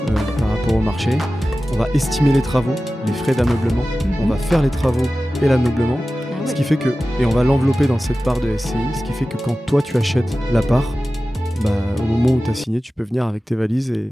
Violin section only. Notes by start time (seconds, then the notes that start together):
Already playing: C#5
0.18 D5
0.39 B4
0.80 A4
1.01 G#4
1.42 A4
1.63 B4
2.04 A4
2.45 B4
2.66 C#5
3.07 A4
3.70 B4
4.11 A4
4.32 G#4
4.73 A4
4.94 B4
5.35 G#4
5.76 A4
5.97 B4
6.39 C#5
6.80 D5
7.01 B4
7.42 A4
7.63 G#4
8.04 A4
8.25 B4
8.66 A4
9.08 B4
9.28 C#5
9.70 A4
10.32 B4
10.73 A4
10.94 G#4
11.35 A4
11.56 B4
11.97 G#4
12.38 A4
12.59 B4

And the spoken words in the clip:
par rapport au marché. On va estimer les travaux, les frais d'ameublement. On mhm. va faire les travaux et l'ameublement. Ah ce qui fait que, et on va l'envelopper dans cette part de SCI, ce qui fait que quand toi tu achètes la part, bah, au moment où tu as signé, tu peux venir avec tes valises